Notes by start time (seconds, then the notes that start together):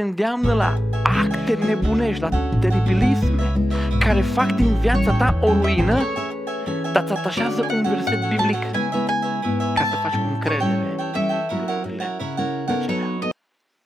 0.43 A1 A3 C#4 G#4 A4 B4 C#5 E5 G#5
0.62 C#4 G#4 B4 C#5 E5 G#5
0.76 muted cavaquinho stroke
0.93 C#5 E5 G#5
1.12 C#2 E3 C#4 G#4 A4 B4 C#5 E5 G#5
1.30 C#5 E5 G#5
1.62 A3 C#4 F#4 C#5 E5 G#5
1.82 D2 D3 D4 A4 C#5 F#5
2.17 muted cavaquinho stroke
2.32 D2 A3 C#4 F#4 A4 C#5 F#5
2.52 A1 A2
2.70 A4 C#5 F#5
2.85 A3 C#4 D4 F#4 A4 C#5 F#5
3.01 G#2 A4 C#5 F#5
3.21 C#2 C#3 G#3 B3 E4 B4 C#5 E5
3.39 B4 C#5 E5
3.55 G#3 B3 E4, muted cavaquinho stroke
3.71 B4 C#5 E5
3.91 B1 G#2 E4 B4 C#5 E5
4.09 G#3 B3 E4 B4 C#5 E5
4.39 G3 C#4 E4 B4 C#5 E5
4.60 A1 A2 G4 A4 C#5 G5
4.93 G3 C#4 E4 C#5, muted cavaquinho stroke
5.09 A1 A4 C#5 G5
5.28 E2 E3
5.47 G3 C#4 E4 A4 C#5 G5
5.62 G4 A4 C#5 E5 G5
5.78 A1 C#4 G#4 A4 B4 C#5 G5
5.91 D5
5.97 A3 A4 C#5 E5 G#5
6.16 C#4 G#4 B4 C#5 E5 G#5
6.30 muted cavaquinho stroke
6.47 C#5 E5 G#5
6.66 E3 C#4 G#4 A4 B4 C#5 E5 G#5
6.84 C#5 E5 G#5
7.16 C#5 E5 G#5
7.36 D3 A3 C#4 D4 F#4 A4 C#5 D5 F#5
7.63 G#5
7.69 F#5, muted cavaquinho stroke
7.84 A3 C#4 F#4 A4 C#5 F#5
8.06 A2 F#5
8.22 A4 C#5 F#5
8.36 A3 C#4 D4 F#4 A4 C#5 F#5 A5
8.53 A4 C#5 F#5
8.73 C#3 G#3 B3 E4 B4 C#5 E5 G#5
8.92 G#3 B3 E4 B4 C#5 E5
9.07 G#5, muted cavaquinho stroke
9.22 B4 C#5 E5
9.42 G#2 G#3 B3 E4 B4 C#5 E5
9.60 B4 C#5 E5
9.77 A5
9.91 B4 C#5 E5
10.11 A2 G3 C#4 E4 G4 A4 C#5 G5
10.44 C#5, muted cavaquinho stroke
10.60 G3 C#4 E4 A4 C#5 G5
10.82 E3
10.98 A4 C#5 G5
11.13 G3 C#4 E4 G4 A4 C#5 E5 G5
11.29 A4 C#5 G5
11.49 F#3 C#4 E4 A#4 C#5 F#5
11.68 A#4 C#5 F#5
11.84 C#4 E4 A#4, muted cavaquinho stroke
12.00 A#4 C#5 F#5
12.19 C#3 E4 A#4 C#5 F#5
12.37 C#4 E4 A#4 C#5 F#5
12.68 B3 D#4 A4 A#4 C#5 F#5
12.89 F#3 D#4 A4 B4 C#5 D#5
13.22 B3 D#4 A4 D#5, muted cavaquinho stroke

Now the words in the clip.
îndeamnă la acte nebunești, la teribilisme, care fac din viața ta o ruină, dar îți atașează un verset biblic ca să faci cu încredere lucrurile acelea.